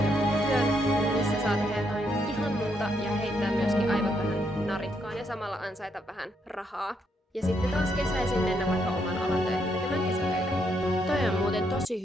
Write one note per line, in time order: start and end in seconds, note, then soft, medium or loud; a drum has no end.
0.00 2.33 G#1 medium
0.00 0.12 G#2 medium
0.00 2.33 G#3 medium
0.00 1.13 C#4 medium
0.00 2.33 D#4 medium
0.00 2.34 G#4 medium
0.00 2.38 G#4 soft
0.00 2.34 D#5 medium
0.00 2.38 G#5 medium
0.00 1.16 C#6 loud
0.24 0.42 G#2 medium
0.55 0.73 G#2 medium
0.86 1.04 G#2 medium
1.15 1.34 G#2 medium
1.15 1.76 B3 medium
1.15 1.77 B5 medium
1.46 1.64 G#2 medium
1.77 1.95 G#2 medium
2.06 2.25 G#2 medium
2.06 2.35 A#3 medium
2.06 2.35 A#5 medium
2.36 4.84 G#1 medium
2.36 2.56 G#2 medium
2.36 3.60 G#3 medium
2.36 4.83 A#3 medium
2.36 4.87 A#4 soft
2.36 4.84 A#4 medium
2.36 4.83 D#5 medium
2.36 4.84 D#5 medium
2.36 3.60 G#5 medium
2.36 4.87 A#5 medium
2.68 2.86 G#2 soft
2.99 3.17 G#2 medium
3.30 3.49 G#2 medium
3.60 3.79 G#2 medium
3.60 4.23 G3 medium
3.60 4.24 G5 medium
3.93 4.11 G#2 soft
3.93 4.84 D#6 soft
4.23 4.43 G#2 soft
4.23 4.87 D#3 soft
4.23 4.88 D#5 medium
4.56 4.75 G#2 soft
7.42 7.50 F#1 medium
7.42 7.62 F#2 medium
7.42 7.50 F#2 medium
7.42 7.48 C#3 medium
7.42 11.85 F#4 soft
7.42 11.85 F#4 medium
7.42 11.85 C#5 medium
7.42 11.85 F#5 medium
7.42 8.63 B5 medium
7.42 11.85 C#6 soft
7.42 10.42 F#6 soft
7.42 sub drop medium
7.58 7.65 F#2 soft
7.58 7.64 A3 soft
7.74 7.81 F#1 soft
7.74 7.93 F#2 medium
7.74 7.80 F#2 soft
7.74 7.80 F#3 soft
7.74 9.57 F#6 soft
7.89 7.96 F#2 soft
7.89 7.96 A3 soft
8.04 8.12 F#1 medium
8.04 8.24 F#2 medium
8.04 8.12 F#2 medium
8.04 8.11 C#3 medium
8.20 8.27 F#2 soft
8.20 8.26 A3 soft
8.35 8.43 F#1 soft
8.35 8.42 F#2 soft
8.35 8.41 F#3 soft
8.35 8.54 F#3 medium
8.66 8.74 F#1 medium
8.66 8.85 F#2 medium
8.66 8.73 F#2 medium
8.66 8.73 C#3 medium
8.66 9.91 A5 medium
8.82 8.89 F#2 soft
8.82 8.88 A3 soft
8.97 9.05 F#1 soft
8.97 9.16 F#2 medium
8.97 9.05 F#2 soft
8.97 9.04 F#3 soft
9.13 9.20 F#2 soft
9.13 9.20 A3 soft
9.28 9.36 F#1 medium
9.28 9.35 F#2 medium
9.28 9.48 F#2 medium
9.28 9.35 C#3 medium
9.44 9.50 F#2 soft
9.44 9.51 A3 medium
9.59 9.67 F#1 soft
9.59 9.66 F#2 soft
9.59 9.78 F#2 medium
9.59 9.66 F#3 soft
9.90 9.98 F#1 medium
9.90 9.96 F#2 medium
9.90 10.09 F#2 medium
9.90 9.97 C#3 medium
9.90 10.52 G#5 medium
10.06 10.12 F#2 soft
10.06 10.13 A3 soft
10.21 10.28 F#1 soft
10.21 10.27 F#2 soft
10.21 10.40 F#2 medium
10.21 10.27 F#3 soft
10.37 10.43 F#2 soft
10.37 10.43 A3 soft
10.42 11.41 G6 soft
10.52 10.59 F#1 medium
10.52 10.58 F#2 medium
10.52 10.70 F#2 medium
10.52 10.58 C#3 medium
10.52 11.85 F#5 medium
10.67 10.73 F#2 soft
10.67 10.73 A3 soft
10.82 10.89 F#1 soft
10.82 10.88 F#2 soft
10.82 11.01 F#3 medium
10.82 10.89 F#3 soft
11.13 11.20 F#1 medium
11.13 11.31 F#2 medium
11.13 11.19 F#2 medium
11.13 11.20 C#3 medium
11.29 11.35 F#2 soft
11.29 11.35 A3 soft
11.43 11.50 F#1 soft
11.43 11.61 F#2 medium
11.43 11.50 F#2 soft
11.43 11.50 F#3 soft
11.60 11.66 F#2 soft
11.60 11.66 A3 soft
11.74 11.80 F#1 medium
11.74 11.85 F#2 medium
11.74 11.81 F#2 medium
11.74 11.80 C#3 medium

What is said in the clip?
jonkun työn, missä saa tehdä jotain ihan muuta ja heittää myöskin aivot vähän narikkaan ja samalla ansaita vähän rahaa. Ja sitten taas kesäisin mennä vaikka oman alan töihin tekemään kesätöitä. Toi on muuten tosi